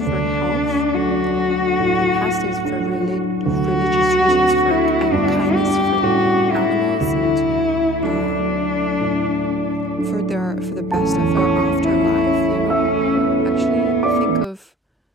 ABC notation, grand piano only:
X:1
M:4/4
L:1/16
Q:1/4=67
K:D
V:1 name="Grand piano"
z16 | z16 | z16 | [K:A] [Aa]2 [cc']6 [ee']6 [dd']2 |]
V:2 name="Grand piano"
D,,4 [F,A,D]4 A,,4 [F,A,D]4 | D,,4 [A,=CD]4 [G,,G,B,D]4 [A,,G,A,^C]4 | D,,4 [F,A,D]4 A,,4 [F,A,D]4 | [K:A] A,,, E,, E, A, C E C A, C A, C A, E C A, E, |]